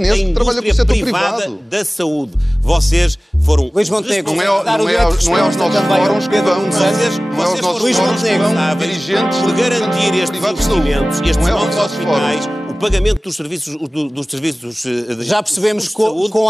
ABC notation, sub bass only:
X:1
M:4/4
L:1/16
Q:"Swing 16ths" 1/4=91
K:Dm
V:1 name="Sub bass" clef=bass
D,,,3 z A,,,2 z8 F,,,2 | G,,,3 z D,,2 z8 E,,,2 | z16 | z16 |
D,,,3 z A,,,2 z8 F,,,2 |]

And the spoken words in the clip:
indústria privada privado. da saúde. Vocês foram... Luís Montenegro, não é, não, é, não é aos nossos fóruns que vão... Vocês, não é aos nossos fóruns que vão dirigentes por garantir estes investimentos, estes não é novos hospitais, o pagamento dos serviços, dos serviços de Já percebemos com, saúde, com